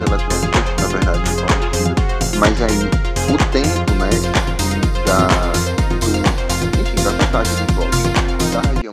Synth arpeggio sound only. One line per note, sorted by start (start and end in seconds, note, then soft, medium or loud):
0.07 0.13 F5 loud
0.19 0.25 F4 loud
0.30 0.40 C5 loud
0.43 0.49 F5 loud
0.54 0.61 F4 loud
0.66 0.76 C5 loud
0.78 0.85 F5 loud
0.90 0.97 F4 loud
1.02 1.12 C5 loud
1.14 1.20 F5 loud
1.26 1.32 F4 loud
1.38 1.47 C5 loud
1.49 1.56 F5 loud
1.62 1.68 F4 loud
1.73 1.83 C5 loud
1.85 1.92 F5 loud
1.97 2.04 F4 loud
2.09 2.19 C5 loud
2.21 2.27 F5 loud
2.33 2.39 F4 loud
2.45 2.55 C5 loud
2.57 2.63 F5 loud
2.68 2.75 F4 loud
2.81 2.90 C5 loud
2.92 2.99 F5 loud
3.05 3.11 F4 loud
3.16 3.26 C5 loud
3.28 3.35 F5 loud
3.40 3.47 F4 medium
3.52 3.62 C5 loud
3.64 3.70 F5 loud
3.76 3.82 F4 loud
3.88 3.97 C5 loud
4.00 4.06 F5 loud
4.11 4.18 F4 loud
4.24 4.33 C5 loud
4.35 4.42 F5 loud
4.47 4.54 F4 loud
4.59 4.69 C5 loud
4.71 4.77 F5 loud
4.83 4.89 F4 loud
4.95 5.04 C5 loud
5.07 5.13 F5 loud
5.19 5.25 F4 loud
5.31 5.40 C5 loud
5.43 5.49 F5 loud
5.54 5.61 F4 loud
5.67 5.76 C5 loud
5.78 5.85 F5 loud
5.90 5.97 F4 loud
6.02 6.12 C5 loud
6.14 6.20 F5 loud
6.26 6.32 F4 loud
6.38 6.47 C5 loud
6.49 6.56 F5 loud
6.62 6.68 F4 loud
6.73 6.83 C5 loud
6.86 6.92 F5 loud
6.97 7.04 F4 loud
7.09 7.19 C5 loud
7.21 7.28 F5 loud
7.33 7.39 F4 loud
7.45 7.55 C5 loud
7.57 7.63 F5 loud
7.69 7.75 F4 loud
7.81 7.90 C5 loud
7.93 7.99 F5 loud
8.05 8.11 F4 loud
8.16 8.26 C5 loud
8.28 8.35 F5 loud
8.40 8.47 F4 loud
8.52 8.62 C5 loud
8.64 8.70 F5 loud
8.76 8.82 F4 loud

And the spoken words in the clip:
eletrônicas, na verdade, me corrigindo, mas aí o tempo, né, de, da, do, enfim, da contagem dos votos da região